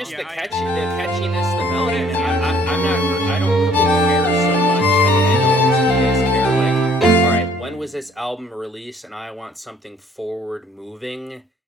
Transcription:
0.52 1.02 F2 soft
0.52 1.62 F4 soft
0.52 1.03 A4 soft
0.52 0.57 A5 medium
0.66 1.06 G5 medium
1.06 1.59 G2 soft
1.06 1.62 C5 soft
1.06 1.15 F5 soft
1.33 1.62 A5 medium
1.60 2.16 F2 soft
1.60 2.13 C4 soft
1.60 2.14 A4 soft
1.60 1.87 C6 medium
1.88 1.96 F5 medium
2.14 2.67 E2 medium
2.14 2.66 C#4 soft
2.14 2.69 A4 soft
2.14 2.19 A5 medium
2.27 2.40 G5 medium
2.41 2.69 A5 medium
2.67 3.19 F2 medium
2.67 3.72 C#4 soft
2.67 2.96 A#4 medium
2.67 3.47 C#6 medium
2.94 3.19 A4 medium
3.20 3.73 G2 medium
3.20 3.28 A4 medium
3.46 3.73 A#4 medium
3.73 4.26 F2 medium
3.73 4.26 D4 medium
3.73 4.26 A4 medium
3.73 3.86 A5 medium
3.88 4.28 G5 medium
4.27 4.82 F3 medium
4.27 4.79 D4 medium
4.27 6.46 A4 medium
4.27 4.56 F5 medium
4.54 4.81 A5 medium
4.80 5.36 G2 medium
4.80 5.36 D4 medium
4.80 5.09 C6 medium
5.08 5.36 A#5 medium
5.34 5.89 C3 medium
5.34 6.44 C4 medium
5.34 5.71 A5 medium
5.72 5.91 G5 medium
5.89 6.44 C2 medium
5.89 6.27 F5 medium
6.26 6.46 A5 medium
6.44 7.01 C3 medium
6.44 6.80 E4 medium
6.44 6.81 G4 medium
6.44 7.02 G5 medium
7.01 7.34 F2 medium
7.01 7.33 A3 medium
7.01 7.33 F4 medium
7.01 7.34 F5 medium

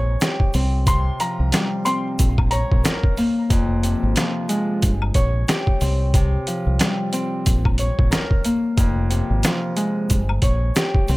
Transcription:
0.00 0.15 A#1 loud
0.00 0.61 C#5 medium
0.21 2.56 G4 loud
0.21 snare loud
0.21 closed hi-hat medium
0.21 shaker medium
0.40 kick medium
0.53 1.09 C2 loud
0.53 1.86 C4 medium
0.53 open hi-hat medium
0.53 shaker medium
0.87 2.24 C3 medium
0.87 1.17 C6 medium
0.87 kick loud
0.87 closed hi-hat medium
0.87 shaker medium
1.20 2.24 F3 medium
1.20 1.50 A#5 medium
1.20 closed hi-hat medium
1.20 shaker medium
1.40 1.51 C2 medium
1.52 2.24 G3 medium
1.52 snare loud
1.52 closed hi-hat medium
1.52 shaker medium
1.85 2.58 C4 loud
1.85 2.03 C6 medium
1.85 closed hi-hat medium
1.85 shaker medium
2.19 2.63 A#1 loud
2.19 kick medium
2.19 closed hi-hat medium
2.19 shaker medium
2.38 kick loud
2.38 high woodblock medium
2.51 3.89 C#5 medium
2.51 2.81 A#5 medium
2.51 closed hi-hat medium
2.51 shaker soft
2.72 2.83 A#1 medium
2.72 kick loud
2.84 4.96 A#4 loud
2.84 snare loud
2.84 closed hi-hat medium
2.84 shaker medium
3.04 kick loud
3.17 6.40 A#3 medium
3.17 open hi-hat medium
3.17 shaker medium
3.50 3.94 F1 loud
3.50 4.87 F2 loud
3.50 kick loud
3.50 closed hi-hat medium
3.50 shaker medium
3.83 4.87 C3 medium
3.83 closed hi-hat medium
3.83 shaker soft
4.03 4.14 G#1 medium
4.16 4.87 F3 medium
4.16 snare loud
4.16 closed hi-hat medium
4.16 shaker medium
4.49 4.87 G#3 loud
4.49 closed hi-hat medium
4.49 shaker soft
4.82 5.10 G1 loud
4.82 kick medium
4.82 closed hi-hat medium
4.82 shaker medium
5.02 high woodblock medium
5.14 5.43 A#1 loud
5.14 5.88 C#5 medium
5.14 kick medium
5.14 closed hi-hat medium
5.14 shaker soft
5.48 7.84 G4 loud
5.48 snare loud
5.48 closed hi-hat medium
5.48 shaker medium
5.67 kick loud
5.81 6.36 C2 loud
5.81 7.13 C4 medium
5.81 open hi-hat medium
5.81 shaker medium
6.14 7.51 C3 medium
6.14 kick loud
6.14 closed hi-hat medium
6.14 shaker medium
6.47 7.51 F3 medium
6.47 closed hi-hat medium
6.47 shaker soft
6.67 6.78 C2 medium
6.79 7.51 G3 medium
6.79 snare loud
6.79 closed hi-hat medium
6.79 shaker medium
7.13 7.85 C4 loud
7.13 closed hi-hat medium
7.13 shaker soft
7.46 7.90 A#1 loud
7.46 kick medium
7.46 closed hi-hat medium
7.46 shaker medium
7.65 kick loud
7.65 high woodblock medium
7.78 9.16 C#5 medium
7.78 closed hi-hat medium
7.78 shaker soft
7.99 8.10 A#1 medium
7.99 kick loud
8.11 10.23 A#4 loud
8.11 snare loud
8.11 closed hi-hat medium
8.11 shaker medium
8.31 kick medium
8.45 11.16 A#3 medium
8.45 closed hi-hat medium
8.45 shaker medium
8.77 9.21 F1 loud
8.77 10.15 F2 medium
8.77 kick loud
8.77 closed hi-hat medium
8.77 shaker medium
9.10 10.15 C3 medium
9.10 closed hi-hat medium
9.10 shaker soft
9.30 9.42 G#1 medium
9.43 10.15 F3 medium
9.43 snare loud
9.43 closed hi-hat medium
9.43 shaker medium
9.76 10.15 G#3 medium
9.76 closed hi-hat medium
9.76 shaker soft
10.10 10.38 G1 loud
10.10 kick medium
10.10 closed hi-hat medium
10.10 shaker medium
10.29 high woodblock medium
10.42 10.70 A#1 loud
10.42 11.16 C#5 medium
10.42 kick medium
10.42 closed hi-hat medium
10.42 shaker soft
10.75 11.16 G4 loud
10.75 snare loud
10.75 closed hi-hat medium
10.75 shaker medium
10.95 kick loud
11.08 11.16 C2 loud
11.08 11.16 C4 medium
11.08 open hi-hat medium
11.08 shaker medium

